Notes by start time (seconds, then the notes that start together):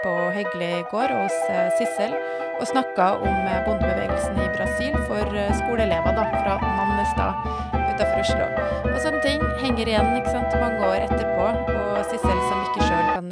Already playing: B4 D#5 F#5
0.16 B4 D#5 F#5
0.30 D#5 F#5
0.45 B4 D#5 F#5
0.72 B4 D#5 F#5
0.86 D#5 F#5
1.00 E4 G4 B4 E5 G5
1.28 E4 B4 E5 G5
1.41 E4 B4 G5
1.56 E4 G4 B4 E5 G5
1.83 E4 B4 E5 G5
1.97 E4 B4 G5
2.11 E4 G4 B4 E5 G5
2.18 E5
2.39 E4 B4 E5 G5
2.54 E4 B4 G5
2.68 E4 G4 B4 E5 G5
2.96 E4 B4 E5 G5
3.11 E4 B4 G5
3.23 E4 G4 C5 E5 G5, bombo low
3.51 E4 C5 E5 G5, bombo low
3.66 E4 C5 G5, bombo low
3.80 E4 G4 C5 E5 G5, bombo low
4.08 E4 C5 D5 E5 G5, bombo rim, bombo low
4.23 E4 C5 G5, bombo low
4.36 B4 D#5 F#5, bombo low
4.64 B4 D#5 F#5, bombo low
4.79 D#5 F#5, bombo low
4.94 B4 D#5 F#5, bombo low
5.21 B4 D#5 F#5, bombo rim, bombo low
5.35 D#5 F#5, bombo low
5.48 E4 G4 E5 G5 A5 B5, bombo low
5.75 E4 E5 G5 B5, bombo low
5.91 E4 E5 B5, bombo low
6.05 E4 G4 E5 G5 B5, bombo low
6.24 A5
6.31 E4 E5 G5 B5, bombo rim, bombo low
6.47 E4 E5 B5, bombo low
6.59 A4 D5 F#5 A5 B5, bombo low
6.89 A4 D5 F#5, bombo low
7.03 D5 F#5, bombo low
7.16 A4 D5 F#5, bombo low
7.44 A4 D5 F#5, bombo low
7.59 D5 F#5, bombo low
7.72 E4 G4 C5 E5 G5 A5, bombo low
8.01 E4 C5 E5 G5, bombo low
8.14 E4 C5 G5, bombo low
8.28 E4 G4 C5 E5 G5, bombo low
8.56 E4 C5 D#5 E5 G5, bombo rim, bombo low
8.61 D5
8.70 E4 C5 G5, bombo low
8.84 B4 D#5 F#5, bombo low
9.12 B4 D#5 F#5
9.26 D#5 F#5, bombo low
9.40 B4 D#5 F#5, bombo low
9.68 B4 D#5 F#5, bombo rim, bombo low
9.82 D#5 F#5, bombo low
9.97 E4 G4 B4 E5 G5, bombo low
10.24 E4 B4 E5 G5, bombo low
10.39 E4 B4 G5, bombo low
10.52 E4 G4 B4 E5 G5, bombo low
10.81 E4 B4 E5 G5, bombo rim
10.96 E4 B4 G5, bombo low
11.09 E4 G4 B4 E5 G5, bombo low
11.39 E4 B4 E5 G5, bombo low
11.53 E4 B4 G5, bombo low
11.67 E4 G4 B4 E5 G5, bombo low
11.94 E4 B4 E5 G5, bombo rim
12.09 E4 B4 G5
12.23 F#4 B4 D#5 F#5 B5, bombo low
12.50 B4 D#5 F#5
12.64 D#5 F#5
12.78 D#4 B4 D#5 F#5 A5, bombo low
13.06 B4 D#5 F#5, bombo rim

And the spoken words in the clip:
på Hegli gård hos eh, Sissel og snakka om eh, bondebevegelsen i Brasil for eh, skoleelever da, fra Nannestad utenfor Oslo. Og sånne ting henger igjen ikke sant, mange år etterpå. Og Sissel, som ikke sjøl kan